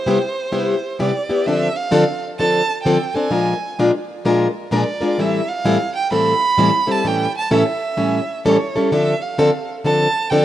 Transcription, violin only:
Already playing: C5
1.01 D5
1.46 E5
1.76 F5
2.39 A5
2.83 G5
3.14 G#5
4.74 D5
5.21 E5
5.49 F5
5.95 G5
6.13 B5
6.92 A5
7.07 G5
7.38 A5
7.54 E5
8.47 C#5
8.94 E5
9.22 F5
9.85 A5
10.30 G5

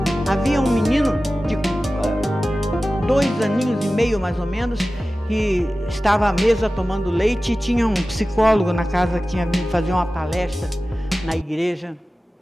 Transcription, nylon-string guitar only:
0.06 F4
0.26 G4
0.65 F4
0.85 D#4
1.25 D4
1.44 D#4
1.64 F4
1.84 D#4
2.04 D#4
2.23 G4
2.43 G#4
2.73 F4
2.83 G4
3.02 G#4
3.23 F4
3.42 D#4

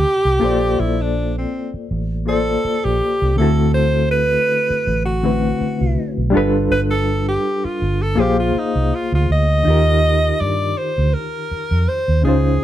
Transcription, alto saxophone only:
Already playing: G4
0.80 E4
1.01 D4
1.38 C4
2.28 A4
2.84 G4
3.38 A4
3.74 C5
4.11 B4
5.05 F#4
6.71 B4
6.91 A4
7.28 G4
7.65 F4
8.02 A4
8.20 G4
8.40 F4
8.58 D#4
8.95 F4
9.15 F4
9.32 D#5
10.41 D5
10.78 C5
11.14 A#4
11.88 C5
12.25 G#4

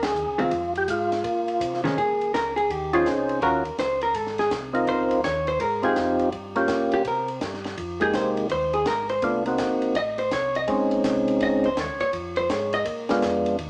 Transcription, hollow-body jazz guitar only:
0.38 D#3 G#3 C4
1.84 D#3 G#3 C#4
1.98 G#4
2.34 A#4
2.56 G#4
2.71 G4
2.93 F4
3.43 A#4
3.79 C5
4.03 A#4
4.16 A4
4.39 G#4
4.89 C5
5.24 C#5
5.48 C5
5.61 A#4
5.85 G#4
6.94 G4
7.08 A#4
8.02 G#4
8.15 C5
8.52 C5
8.74 G#4
8.88 A#4
9.10 C5
9.96 D#5
10.19 C5
10.33 C#5
10.56 D#5
11.43 D#5
11.66 C5
11.79 C#5
12.01 C#5
12.37 C5
12.51 C#5
12.74 D#5

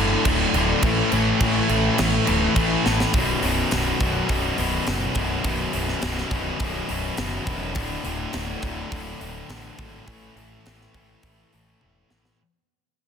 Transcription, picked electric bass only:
Already playing: G1
0.26 D1
0.54 D1
0.83 A1
1.12 A1
1.41 A1
1.70 A1
2.00 A1
2.29 D1
2.56 A1
2.86 A1
3.14 B0
3.43 B0
3.72 B0
4.00 B0
4.29 B0
4.59 B0
4.87 F#1
5.16 B0
5.45 B0
5.74 B0
6.02 B0
6.31 B0
6.60 B0
6.90 B0
7.18 F#1
7.47 E1
7.76 D1
8.05 D1
8.34 D1
8.63 D1
8.92 D1
9.21 D1
9.49 A1
9.79 G#1
10.08 A1
10.36 A1
10.67 A1
10.95 A1
11.24 A1
11.54 A1
11.84 E1
12.11 A1

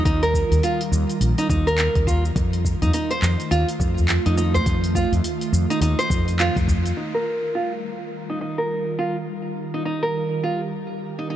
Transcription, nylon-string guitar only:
0.05 D#4
0.23 A#4
0.63 F4
1.38 D#4
1.50 D#4
1.67 A#4
2.07 F4
2.82 D#4
2.94 D#4
3.11 C5
3.51 F4
4.26 D#4
4.37 D#4
4.54 C5
4.95 F4
5.70 D#4
5.82 D#4
5.99 C5
6.40 F4
6.97 D#4
7.14 A#4
7.55 F4
8.30 D#4
8.41 D#4
8.58 A#4
8.99 F4
9.74 D#4
9.85 D#4
10.03 A#4
10.43 F4
11.19 D#4
11.30 D#4

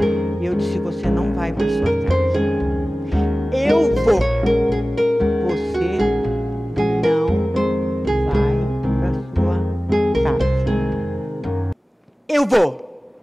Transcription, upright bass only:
0.00 F2
0.51 F2
1.03 A#1
1.82 F2
2.07 F2
2.60 C#2
3.12 D#2
3.90 A#1
4.17 A#1
4.68 A#1
5.21 D#2
5.98 A#1
6.24 A#1
6.76 A#1
7.28 F2
8.05 C2
8.31 C2
8.83 C2
9.36 F2
10.14 C2
10.39 C2
10.92 F2
11.44 F#2

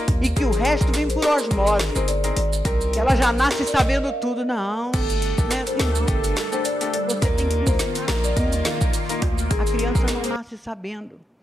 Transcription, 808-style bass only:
0.08 D#2
0.37 G#1
0.81 A#1
1.51 G#1
1.96 G1
2.37 G#1
2.65 C2
3.10 A#1
4.94 G1
5.38 A1
5.79 D2
6.08 G1
7.22 D#2
7.67 D2
8.08 A#1
8.37 D#2
9.22 D2
9.51 G#1
9.95 A#1

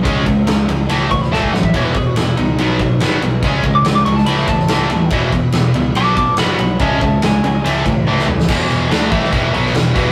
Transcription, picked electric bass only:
0.05 C#2
0.27 C#2
0.47 C#2
0.68 C#2
0.89 C#2
1.11 C#2
1.31 C#2
1.53 F#2
1.74 E1
2.16 E1
2.37 C#2
2.59 B1
3.01 F#1
3.22 B1
3.43 C#2
3.64 C#2
3.84 C#2
4.06 C#2
4.26 C#2
4.48 C#2
4.69 C#2
4.91 D#2
5.11 E1
5.54 E1
5.75 C#2
5.96 B1
6.39 F#1
6.59 B1
6.80 C#2
7.01 C#2
7.22 C#2
7.43 C#2
7.65 C#2
7.86 C#2
8.07 C#2
8.27 C#2
8.49 E1
8.91 D2
9.12 A1
9.33 E1
9.54 B1
9.74 E1
9.96 E1

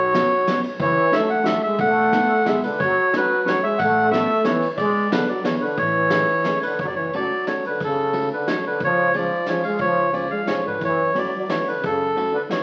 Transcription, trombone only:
Already playing: F#3
0.80 E3
1.15 A3
1.31 A3
1.46 A3
1.65 G#3
1.80 A3
2.46 G#3
2.65 D3
2.83 F#3
3.15 F#3
3.47 F#3
3.64 G#3
3.82 A3
4.13 A3
4.47 E3
4.79 G#3
5.11 D3
5.28 F#3
5.43 E3
5.61 D3
5.79 E3
6.65 D3
6.84 F#3
6.96 E3
7.15 F#3
7.50 F#3
7.67 D3
7.84 C#3
8.34 D3
8.50 F#3
8.66 D3
8.83 F3
9.16 F3
9.50 F3
9.65 G#3
9.82 F3
10.13 F3
10.30 G#3
10.45 F3
10.64 D3
10.79 E3
11.14 F#3
11.26 F#3
11.36 F#3
11.48 E3
11.65 D3
11.80 C#3
12.32 D3
12.48 E3

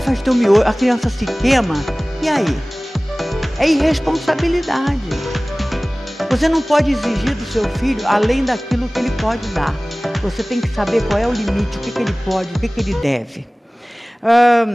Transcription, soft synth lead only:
0.44 B4
1.27 G4
1.40 G4
3.08 D5
3.19 D5
3.32 A4
5.24 B4
5.48 D5
5.59 D5
6.92 D5
7.03 D5
8.12 B4
8.95 G4
9.08 G4
10.76 D5
10.87 D5
11.00 A4
12.92 B4

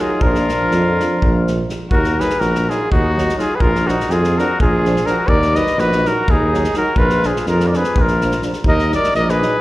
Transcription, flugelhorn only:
0.01 F4
0.24 F4
1.91 F#4
2.20 G#4
2.41 F#4
2.69 F4
2.91 D#4
3.38 F4
3.56 G#4
3.61 F4
3.91 D#4
4.14 F4
4.40 F#4
4.61 F4
5.09 F#4
5.29 A#4
5.57 B4
5.80 F#4
6.07 F#4
6.30 D#4
6.77 F#4
6.97 F4
7.24 F4
7.49 F4
7.67 A#4
7.75 G#4
7.98 F4
8.67 A#4
8.96 A#4
9.17 A#4
9.30 G#4

